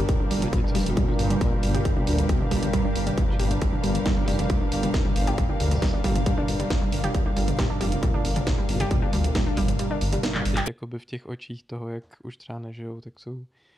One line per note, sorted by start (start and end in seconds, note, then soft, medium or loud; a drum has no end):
0.00 10.68 G2 medium
0.00 10.68 G3 medium
0.00 10.67 D4 medium
0.00 10.68 A#4 medium
0.00 10.68 F5 medium
0.09 0.12 G3 medium
0.09 kick loud
0.09 closed hi-hat medium
0.20 0.28 D4 medium
0.20 mid tom medium
0.31 0.46 G1 loud
0.31 0.39 G3 medium
0.31 open hi-hat loud
0.42 closed hi-hat medium
0.42 mid tom medium
0.53 0.58 G3 loud
0.53 kick loud
0.53 closed hi-hat medium
0.64 0.69 D4 medium
0.64 mid tom medium
0.75 0.90 F1 medium
0.75 0.83 G3 loud
0.75 open hi-hat loud
0.86 closed hi-hat medium
0.86 mid tom medium
0.97 1.00 G3 medium
0.97 kick loud
0.97 closed hi-hat medium
1.08 1.16 D4 medium
1.08 mid tom medium
1.19 1.34 G1 medium
1.19 open hi-hat loud
1.30 1.38 G3 medium
1.30 closed hi-hat medium
1.30 mid tom medium
1.41 kick loud
1.41 closed hi-hat medium
1.52 1.60 G3 medium
1.52 mid tom medium
1.63 1.78 G1 medium
1.63 open hi-hat loud
1.74 1.77 G4 loud
1.74 closed hi-hat medium
1.74 mid tom medium
1.85 1.88 G3 medium
1.85 kick loud
1.85 closed hi-hat medium
1.96 2.04 D4 medium
1.96 mid tom medium
2.07 2.23 D2 medium
2.07 2.15 G3 medium
2.07 open hi-hat loud
2.18 closed hi-hat medium
2.18 mid tom medium
2.29 2.35 G3 loud
2.29 kick loud
2.29 closed hi-hat medium
2.40 2.46 D4 medium
2.40 mid tom medium
2.51 2.67 G1 medium
2.51 2.59 G3 medium
2.51 kick medium
2.51 open hi-hat loud
2.63 closed hi-hat medium
2.63 mid tom medium
2.73 2.77 G3 medium
2.73 kick loud
2.73 closed hi-hat medium
2.85 2.92 D4 medium
2.85 mid tom medium
2.95 3.11 G1 medium
2.95 open hi-hat loud
3.07 3.12 G3 loud
3.07 closed hi-hat medium
3.07 mid tom medium
3.18 kick loud
3.18 closed hi-hat medium
3.29 3.32 F3 medium
3.29 mid tom medium
3.39 3.55 G1 medium
3.39 3.43 G4 medium
3.39 open hi-hat loud
3.51 3.58 G3 medium
3.51 closed hi-hat medium
3.51 mid tom medium
3.62 3.65 G3 medium
3.62 kick loud
3.62 closed hi-hat medium
3.73 3.80 D4 medium
3.73 mid tom loud
3.84 3.99 G1 loud
3.84 3.92 G3 medium
3.84 open hi-hat loud
3.95 closed hi-hat medium
3.95 mid tom medium
4.06 4.11 G3 loud
4.06 kick loud
4.06 snare loud
4.06 closed hi-hat medium
4.17 4.22 D4 medium
4.17 mid tom loud
4.28 4.43 F1 medium
4.28 4.36 G3 loud
4.28 open hi-hat loud
4.39 closed hi-hat medium
4.39 mid tom loud
4.50 4.55 G3 medium
4.50 kick loud
4.50 closed hi-hat medium
4.61 4.69 D4 medium
4.61 mid tom medium
4.72 4.87 G1 medium
4.72 open hi-hat loud
4.83 4.91 G3 medium
4.83 closed hi-hat medium
4.83 mid tom medium
4.94 kick loud
4.94 snare loud
4.94 closed hi-hat medium
5.05 5.13 G3 medium
5.05 mid tom loud
5.16 5.31 G1 medium
5.16 open hi-hat loud
5.27 5.30 G4 loud
5.27 closed hi-hat medium
5.27 mid tom medium
5.38 5.41 G3 medium
5.38 kick loud
5.38 closed hi-hat medium
5.49 5.57 D4 medium
5.49 mid tom loud
5.60 5.75 D2 medium
5.60 5.68 G3 medium
5.60 open hi-hat loud
5.71 closed hi-hat medium
5.71 mid tom loud
5.82 5.88 G3 loud
5.82 kick loud
5.82 snare loud
5.82 closed hi-hat medium
5.93 5.99 D4 medium
5.93 mid tom medium
6.04 6.20 G1 medium
6.04 6.12 G3 loud
6.04 kick medium
6.04 open hi-hat loud
6.15 closed hi-hat medium
6.15 mid tom medium
6.26 6.32 G3 medium
6.26 kick loud
6.26 closed hi-hat medium
6.38 6.45 D4 medium
6.38 mid tom loud
6.48 6.64 G1 loud
6.48 open hi-hat loud
6.60 6.67 G3 medium
6.60 closed hi-hat medium
6.60 mid tom medium
6.70 kick loud
6.70 snare loud
6.70 closed hi-hat medium
6.82 6.89 G3 medium
6.82 mid tom loud
6.92 7.08 G1 loud
6.92 open hi-hat loud
7.04 7.07 G4 loud
7.04 closed hi-hat medium
7.04 mid tom medium
7.14 7.18 G3 medium
7.14 kick loud
7.14 closed hi-hat medium
7.26 7.33 D4 medium
7.26 mid tom medium
7.37 7.52 G1 loud
7.37 7.45 G3 medium
7.37 open hi-hat loud
7.48 closed hi-hat medium
7.48 mid tom medium
7.59 7.64 G3 loud
7.59 kick loud
7.59 snare loud
7.59 closed hi-hat medium
7.70 7.75 D4 medium
7.70 mid tom medium
7.81 7.96 F1 medium
7.81 7.89 G3 medium
7.81 open hi-hat loud
7.92 closed hi-hat medium
7.92 mid tom medium
8.03 8.08 G3 medium
8.03 kick loud
8.03 closed hi-hat medium
8.14 8.22 D4 medium
8.14 mid tom medium
8.25 8.40 G1 medium
8.25 open hi-hat loud
8.36 8.44 G3 medium
8.36 closed hi-hat medium
8.36 mid tom loud
8.47 kick loud
8.47 snare loud
8.47 closed hi-hat medium
8.58 8.66 G3 medium
8.58 mid tom medium
8.69 8.84 G1 medium
8.69 open hi-hat loud
8.80 8.83 G4 loud
8.80 closed hi-hat medium
8.80 mid tom medium
8.91 8.94 G3 medium
8.91 kick loud
8.91 closed hi-hat medium
9.02 9.10 D4 medium
9.02 mid tom medium
9.13 9.28 D2 medium
9.13 9.21 G3 medium
9.13 open hi-hat loud
9.24 closed hi-hat medium
9.24 mid tom medium
9.35 9.40 G3 loud
9.35 kick loud
9.35 snare loud
9.35 closed hi-hat medium
9.46 9.51 D4 medium
9.46 mid tom medium
9.57 9.72 G1 medium
9.57 9.65 G3 loud
9.57 kick medium
9.57 open hi-hat loud
9.68 closed hi-hat medium
9.68 mid tom medium
9.79 9.85 G3 medium
9.79 closed hi-hat medium
9.90 9.98 D4 medium
9.90 mid tom medium
10.01 10.17 G1 loud
10.01 open hi-hat loud
10.13 10.20 G3 medium
10.13 closed hi-hat medium
10.13 mid tom medium
10.23 snare loud
10.23 closed hi-hat medium
10.35 10.42 G3 medium
10.35 clap medium
10.35 mid tom medium
10.45 10.61 G1 loud
10.45 open hi-hat loud
10.57 10.60 G4 loud
10.57 clap loud
10.57 closed hi-hat medium
10.57 mid tom medium